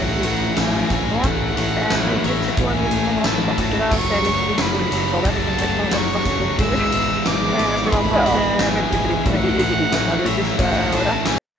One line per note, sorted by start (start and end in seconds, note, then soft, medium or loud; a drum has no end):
0.00 0.15 A1 medium
0.00 0.23 A2 loud
0.00 0.24 E3 loud
0.00 0.23 A3 medium
0.00 0.25 A3 loud
0.00 0.24 C#4 medium
0.00 0.24 E4 loud
0.00 0.25 A4 loud
0.00 2.24 C#5 medium
0.00 0.60 F#5 loud
0.23 0.48 A1 loud
0.23 0.56 A2 medium
0.23 0.57 E3 loud
0.23 0.56 A3 medium
0.23 0.58 A3 medium
0.23 0.57 C#4 medium
0.23 0.57 E4 medium
0.23 0.58 A4 medium
0.23 ride medium
0.57 0.82 A1 medium
0.57 0.89 A2 loud
0.57 0.91 E3 loud
0.57 0.90 A3 loud
0.57 0.91 A3 loud
0.57 0.91 C#4 medium
0.57 0.91 E4 loud
0.57 0.92 A4 loud
0.57 1.27 G#5 medium
0.57 snare loud
0.57 ride loud
0.90 1.15 A1 medium
0.90 1.22 A2 medium
0.90 1.24 E3 medium
0.90 1.24 A3 medium
0.90 1.25 A3 loud
0.90 1.24 C#4 medium
0.90 1.25 E4 medium
0.90 2.61 F#4 medium
0.90 1.25 A4 medium
0.90 kick medium
0.90 ride medium
1.24 1.49 A1 loud
1.24 1.56 A2 loud
1.24 1.58 E3 medium
1.24 1.57 A3 loud
1.24 1.58 A3 loud
1.24 1.57 C#4 medium
1.24 1.58 E4 loud
1.24 1.58 A4 medium
1.24 2.29 F#5 loud
1.24 kick loud
1.24 ride loud
1.57 1.82 A1 medium
1.57 1.90 A2 medium
1.57 1.91 E3 medium
1.57 1.90 A3 medium
1.57 1.92 A3 medium
1.57 1.91 C#4 loud
1.57 1.91 E4 medium
1.57 1.92 A4 medium
1.57 ride medium
1.90 2.16 A1 medium
1.90 2.23 A2 loud
1.90 2.25 E3 loud
1.90 2.24 A3 medium
1.90 2.25 A3 loud
1.90 2.24 C#4 medium
1.90 2.25 E4 loud
1.90 2.25 A4 loud
1.90 snare loud
1.90 ride loud
2.24 2.49 A1 medium
2.24 2.57 A2 loud
2.24 2.58 E3 medium
2.24 2.56 A3 loud
2.24 2.57 A3 medium
2.24 2.57 C#4 loud
2.24 2.58 E4 loud
2.24 2.58 A4 loud
2.24 3.92 C#5 medium
2.24 2.62 E5 medium
2.24 ride medium
2.41 snare soft
2.57 2.83 A1 medium
2.57 2.90 A2 loud
2.57 2.92 E3 medium
2.57 2.90 A3 medium
2.57 2.91 A3 loud
2.57 2.91 C#4 medium
2.57 2.92 E4 medium
2.57 2.92 A4 loud
2.57 3.29 G#5 loud
2.57 kick loud
2.57 ride loud
2.91 3.16 A1 loud
2.91 3.24 A2 medium
2.91 3.25 E3 medium
2.91 3.23 A3 medium
2.91 3.25 A3 medium
2.91 3.23 C#4 medium
2.91 3.25 E4 medium
2.91 3.25 A4 loud
2.91 ride medium
3.24 3.50 A1 medium
3.24 3.57 A2 loud
3.24 3.58 E3 loud
3.24 3.57 A3 medium
3.24 3.58 A3 loud
3.24 3.57 C#4 loud
3.24 3.59 E4 medium
3.24 3.58 A4 loud
3.24 3.93 A5 medium
3.24 snare loud
3.24 ride loud
3.58 3.83 G#1 medium
3.58 3.90 A2 medium
3.58 3.92 E3 medium
3.58 3.89 A3 medium
3.58 3.90 A3 medium
3.58 3.90 C#4 medium
3.58 3.93 E4 medium
3.58 3.92 F#4 medium
3.58 3.90 A4 medium
3.58 kick medium
3.58 ride medium
3.91 4.17 F#1 medium
3.91 4.24 F#2 loud
3.91 4.24 C#3 loud
3.91 4.24 F#3 medium
3.91 4.25 F#3 loud
3.91 4.24 C#4 medium
3.91 4.25 F#4 loud
3.91 4.25 A4 loud
3.91 4.63 C#6 loud
3.91 kick loud
3.91 crash loud
4.25 4.50 F#1 medium
4.25 4.57 F#2 medium
4.25 4.57 C#3 loud
4.25 4.57 F#3 medium
4.25 4.58 F#3 loud
4.25 5.58 A3 medium
4.25 4.58 C#4 medium
4.25 4.59 F#4 medium
4.25 4.59 A4 medium
4.25 ride medium
4.58 4.84 F#1 medium
4.58 4.91 F#2 loud
4.58 4.91 C#3 loud
4.58 4.91 F#3 medium
4.58 4.92 F#3 loud
4.58 4.91 C#4 loud
4.58 5.25 E4 medium
4.58 4.92 F#4 medium
4.58 4.92 A4 loud
4.58 5.27 B5 loud
4.58 snare loud
4.58 ride loud
4.92 5.17 F#1 loud
4.92 5.24 F#2 medium
4.92 5.24 C#3 loud
4.92 5.23 F#3 medium
4.92 5.25 F#3 loud
4.92 5.24 C#4 loud
4.92 5.25 F#4 loud
4.92 5.25 A4 loud
4.92 6.59 C#5 medium
4.92 ride medium
5.25 5.50 F#1 medium
5.25 5.58 F#2 loud
5.25 5.58 C#3 loud
5.25 5.57 F#3 medium
5.25 5.59 F#3 loud
5.25 5.58 C#4 loud
5.25 5.92 E4 medium
5.25 5.58 F#4 loud
5.25 5.59 A4 medium
5.25 5.95 A5 loud
5.25 kick loud
5.25 ride loud
5.58 5.83 F#1 loud
5.58 5.91 F#2 medium
5.58 5.91 C#3 medium
5.58 5.91 F#3 medium
5.58 5.92 F#3 medium
5.58 6.59 A3 medium
5.58 5.91 C#4 medium
5.58 5.92 F#4 medium
5.58 5.92 A4 loud
5.58 ride medium
5.91 6.17 F#1 medium
5.91 6.25 F#2 loud
5.91 6.25 C#3 loud
5.91 6.24 F#3 loud
5.91 6.26 F#3 loud
5.91 6.25 C#4 loud
5.91 7.25 E4 medium
5.91 6.25 F#4 loud
5.91 6.26 A4 loud
5.91 6.60 C#6 loud
5.91 snare loud
5.91 ride loud
6.25 6.50 F#1 loud
6.25 6.57 F#2 medium
6.25 6.57 C#3 medium
6.25 6.57 F#3 medium
6.25 6.58 F#3 medium
6.25 6.57 C#4 medium
6.25 6.57 F#4 medium
6.25 6.57 A4 medium
6.25 kick medium
6.25 ride medium
6.58 6.84 G#1 medium
6.58 6.91 E2 medium
6.58 6.91 B2 loud
6.58 6.93 E3 loud
6.58 6.91 G#3 medium
6.58 6.91 B3 loud
6.58 6.92 E4 loud
6.58 6.92 G#4 loud
6.58 7.29 E6 loud
6.58 kick loud
6.58 ride loud
6.92 7.17 G#1 loud
6.92 7.24 E2 medium
6.92 7.25 B2 loud
6.92 7.26 E3 loud
6.92 7.24 G#3 medium
6.92 7.24 B3 medium
6.92 7.26 E4 loud
6.92 7.25 G#4 loud
6.92 ride medium
7.25 7.50 G#1 medium
7.25 7.58 E2 loud
7.25 7.58 B2 loud
7.25 7.60 E3 loud
7.25 7.58 G#3 medium
7.25 7.58 B3 medium
7.25 7.60 E4 medium
7.25 7.59 G#4 loud
7.25 7.95 D6 loud
7.25 snare loud
7.25 ride loud
7.59 7.84 G#1 loud
7.59 7.90 E2 loud
7.59 7.91 B2 medium
7.59 7.92 E3 loud
7.59 7.91 G#3 loud
7.59 7.92 B3 loud
7.59 7.93 E4 loud
7.59 7.92 G#4 loud
7.59 9.26 D5 medium
7.59 ride medium
7.76 snare soft
7.92 8.17 G#1 medium
7.92 8.24 E2 medium
7.92 8.25 B2 loud
7.92 8.26 E3 loud
7.92 8.24 G#3 loud
7.92 8.24 B3 loud
7.92 8.26 E4 loud
7.92 8.25 G#4 loud
7.92 8.62 B5 loud
7.92 kick loud
7.92 ride loud
8.25 8.51 G#1 loud
8.25 8.58 E2 medium
8.25 8.58 B2 medium
8.25 8.60 E3 loud
8.25 8.57 G#3 medium
8.25 8.58 B3 medium
8.25 8.59 E4 medium
8.25 8.59 G#4 loud
8.25 ride medium
8.58 8.84 G#1 loud
8.58 8.90 E2 loud
8.58 8.91 B2 loud
8.58 8.92 E3 loud
8.58 8.90 G#3 medium
8.58 8.91 B3 loud
8.58 8.92 E4 loud
8.58 8.92 G#4 loud
8.58 9.28 G#5 loud
8.58 snare loud
8.58 ride loud
8.91 9.17 G#1 loud
8.91 9.23 E2 medium
8.91 9.24 B2 medium
8.91 9.25 E3 medium
8.91 9.23 G#3 medium
8.91 9.23 B3 medium
8.91 9.26 E4 medium
8.91 9.24 G#4 medium
8.91 kick medium
8.91 ride medium
9.25 9.50 A1 loud
9.25 9.58 A2 loud
9.25 9.59 E3 loud
9.25 9.58 A3 medium
9.25 9.59 A3 loud
9.25 9.59 C#4 loud
9.25 9.59 E4 loud
9.25 9.59 A4 loud
9.25 10.29 F#5 loud
9.25 kick loud
9.25 ride loud
9.58 9.84 A1 loud
9.58 9.91 A2 loud
9.58 9.92 E3 loud
9.58 9.91 A3 loud
9.58 9.92 A3 loud
9.58 9.92 C#4 loud
9.58 9.92 E4 loud
9.58 9.93 A4 loud
9.58 ride medium
9.91 10.17 A1 medium
9.91 10.24 A2 loud
9.91 10.25 E3 loud
9.91 10.25 A3 loud
9.91 10.26 A3 loud
9.91 10.26 C#4 loud
9.91 10.27 E4 loud
9.91 10.27 A4 loud
9.91 snare loud
9.91 ride loud
10.25 10.50 A1 loud
10.25 10.57 A2 medium
10.25 10.59 E3 loud
10.25 10.58 A3 loud
10.25 10.59 A3 loud
10.25 10.59 C#4 loud
10.25 10.59 E4 loud
10.25 10.60 A4 loud
10.25 11.38 C#5 medium
10.25 10.59 E5 loud
10.25 ride medium
10.43 snare soft
10.58 10.84 A1 loud
10.58 10.91 A2 loud
10.58 10.92 E3 loud
10.58 10.91 A3 loud
10.58 10.93 A3 loud
10.58 10.92 C#4 loud
10.58 10.92 E4 loud
10.58 10.93 A4 loud
10.58 10.96 F#5 loud
10.58 kick loud
10.58 ride loud
10.92 11.17 A1 loud
10.92 11.24 A2 medium
10.92 11.26 E3 loud
10.92 11.26 A3 medium
10.92 11.26 A3 loud
10.92 11.26 C#4 medium
10.92 11.27 E4 medium
10.92 11.27 A4 loud
10.92 11.25 A5 loud
10.92 ride medium
11.25 11.38 A1 loud
11.25 11.38 A2 loud
11.25 11.38 E3 loud
11.25 11.38 A3 loud
11.25 11.38 C#4 loud
11.25 11.38 E4 loud
11.25 11.38 A4 loud
11.25 11.38 G#5 loud
11.25 snare loud
11.25 ride loud